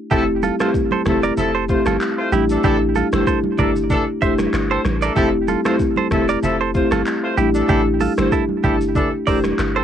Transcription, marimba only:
0.11 0.56 A3 medium
0.11 0.56 C4 medium
0.11 0.56 E4 medium
0.11 0.56 G4 loud
0.60 0.82 A3 medium
0.60 0.82 C4 medium
0.60 0.82 E4 medium
0.60 0.83 G4 medium
1.06 1.30 A3 medium
1.06 1.30 C4 medium
1.06 1.30 E4 medium
1.06 1.30 G4 medium
1.69 1.93 A3 medium
1.69 1.93 C4 medium
1.69 1.93 E4 medium
1.69 1.93 G4 medium
2.32 2.61 A3 loud
2.32 2.61 D4 medium
2.32 2.62 E4 medium
2.32 2.62 G4 loud
2.63 3.08 A3 medium
2.63 3.09 D4 medium
2.63 3.09 E4 medium
2.63 3.09 G4 loud
3.12 3.35 A3 medium
3.12 3.35 D4 medium
3.12 3.35 E4 medium
3.12 3.35 G4 medium
3.58 3.82 A3 medium
3.58 3.82 D4 medium
3.58 3.83 E4 medium
3.58 3.83 G4 medium
4.21 4.45 A3 medium
4.21 4.46 D4 medium
4.21 4.46 E4 medium
4.21 4.46 G4 medium
5.16 5.61 A3 medium
5.16 5.61 C4 medium
5.16 5.61 E4 medium
5.16 5.61 G4 loud
5.65 5.88 A3 medium
5.65 5.88 C4 medium
5.65 5.88 E4 medium
5.65 5.88 G4 medium
6.11 6.35 A3 medium
6.11 6.35 C4 medium
6.11 6.35 E4 medium
6.11 6.35 G4 medium
6.74 6.98 A3 medium
6.74 6.98 C4 medium
6.74 6.98 E4 medium
6.74 6.98 G4 medium
7.38 7.67 A3 loud
7.38 7.67 D4 medium
7.38 7.67 E4 medium
7.38 7.67 G4 loud
7.69 8.14 A3 medium
7.69 8.14 D4 medium
7.69 8.14 E4 medium
7.69 8.14 G4 loud
8.18 8.40 A3 medium
8.18 8.40 D4 medium
8.18 8.40 E4 medium
8.18 8.41 G4 medium
8.64 8.88 A3 medium
8.64 8.88 D4 medium
8.64 8.88 E4 medium
8.64 8.88 G4 medium
9.27 9.51 A3 medium
9.27 9.51 D4 medium
9.27 9.51 E4 medium
9.27 9.51 G4 medium

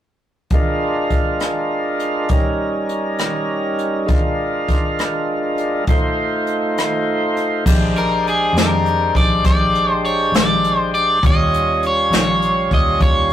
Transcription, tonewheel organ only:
0.53 2.29 G#3 medium
0.53 2.30 D4 soft
0.53 2.29 F4 medium
0.53 2.29 A#4 medium
2.30 4.07 G3 medium
2.30 4.07 C#4 medium
2.30 4.07 D#4 medium
2.30 4.05 A#4 medium
4.06 5.84 G#3 medium
4.06 5.84 D4 medium
4.06 5.84 F4 medium
4.06 5.85 A#4 medium
5.88 7.65 A3 medium
5.88 7.65 D#4 medium
5.88 7.65 F4 medium
5.88 7.65 C5 medium
7.66 11.19 G#3 medium
7.66 11.20 D4 medium
7.66 11.20 G4 medium
7.66 11.19 C5 medium
11.22 13.33 G3 medium
11.22 13.33 C#4 medium
11.22 13.33 F4 medium
11.22 13.33 C#5 medium

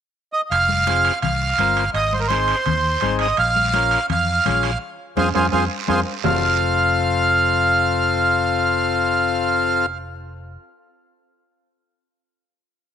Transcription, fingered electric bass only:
0.51 1.09 F1 medium
1.23 1.52 C2 medium
1.58 1.87 G1 medium
1.94 2.52 G#1 medium
2.66 2.95 D#2 medium
3.02 3.31 G#1 medium
3.38 3.96 A#1 medium
4.10 4.39 F2 medium
4.47 4.75 A#1 medium
5.17 5.31 F2 medium
5.35 5.49 F2 medium
5.53 5.66 F2 medium
5.89 6.02 F2 medium
6.24 10.56 F1 medium

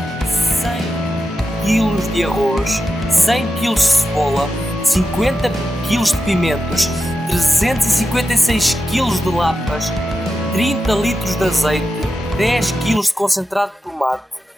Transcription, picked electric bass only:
0.21 0.46 A1 loud
0.50 1.25 E2 medium
1.38 2.39 A1 medium
2.57 2.82 A1 loud
2.87 3.62 E2 medium
3.76 4.76 A1 loud
4.94 5.20 E1 medium
5.24 5.99 B1 medium
6.13 7.13 E1 medium
7.31 7.56 E1 loud
7.60 8.35 B1 medium
8.49 9.49 E1 loud
9.67 9.92 A1 medium
9.96 10.71 E2 medium
10.85 11.85 A1 medium
12.02 12.28 E1 medium
12.32 12.97 B1 medium

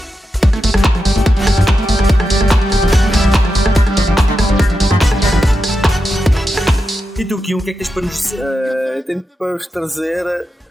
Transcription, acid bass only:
0.43 0.49 G3 loud
0.53 0.59 A3 medium
0.64 0.70 A3 medium
0.74 0.83 G3 loud
0.84 0.88 G3 loud
0.95 1.01 F3 medium
1.05 1.12 G3 loud
1.16 1.22 A3 medium
1.26 1.32 A3 medium
1.37 1.46 G3 loud
1.47 1.51 G3 loud
1.57 1.64 F3 medium
1.68 1.74 G3 loud
1.78 1.84 A3 medium
1.89 1.95 A3 medium
1.99 2.08 G3 loud
2.09 2.13 G3 loud
2.20 2.26 F3 medium
2.30 2.37 G3 loud
2.41 2.47 A3 medium
2.51 2.57 A3 medium
2.62 2.71 G3 loud
2.72 2.76 G3 loud
2.82 2.89 F3 medium
2.93 2.99 G3 loud
3.03 3.09 A3 medium
3.14 3.20 A3 medium
3.24 3.33 G3 loud
3.34 3.38 G3 loud
3.45 3.51 F3 medium
3.55 3.61 G3 loud
3.66 3.72 A3 medium
3.76 3.82 A3 medium
3.87 3.96 G3 loud
3.97 4.01 G3 loud
4.07 4.14 F3 medium
4.18 4.24 G3 loud
4.28 4.34 A3 medium
4.39 4.45 A3 medium
4.49 4.58 G3 loud
4.59 4.63 G3 loud
4.70 4.76 F3 medium
4.80 4.86 G3 loud
4.91 4.97 A3 medium
5.01 5.07 A3 medium
5.11 5.21 G3 loud
5.22 5.26 G3 loud
5.32 5.39 F3 medium

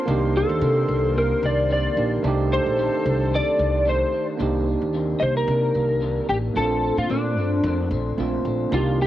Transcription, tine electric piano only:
0.00 0.07 D4 soft
0.00 0.10 A4 medium
0.06 1.92 A#3 medium
0.06 1.93 D4 medium
0.06 1.93 D#4 medium
0.11 1.94 G4 medium
1.96 2.23 A#3 soft
1.96 2.23 D4 soft
1.96 2.24 D#4 soft
1.96 2.25 G4 medium
2.23 4.35 A3 medium
2.23 4.36 D4 medium
2.23 4.37 D#4 medium
2.27 4.38 G4 medium
4.38 6.51 A#3 medium
4.38 6.52 D4 medium
4.38 6.53 D#4 medium
4.43 6.53 G4 medium
6.54 8.14 A3 medium
6.54 8.15 C4 medium
6.54 8.16 D4 medium
6.59 8.17 F4 medium
8.17 8.72 A3 medium
8.17 8.72 C4 medium
8.17 8.70 D4 medium
8.17 8.73 F4 medium
8.69 9.06 A#3 medium
8.69 9.06 D4 medium
8.69 9.06 D#4 medium
8.74 9.06 G4 medium

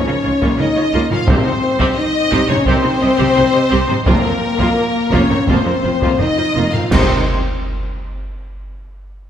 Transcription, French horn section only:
0.00 0.58 C#4 medium
0.59 1.10 D#4 loud
1.10 1.28 F4 medium
1.29 1.96 C4 medium
1.97 2.49 D#4 loud
2.50 2.67 C#4 loud
2.66 3.92 C4 loud
4.09 5.12 A#3 loud
5.14 5.49 C#4 loud
5.50 6.21 C4 loud
6.21 6.74 D#4 loud
6.75 6.92 F4 medium
6.93 7.25 C4 loud

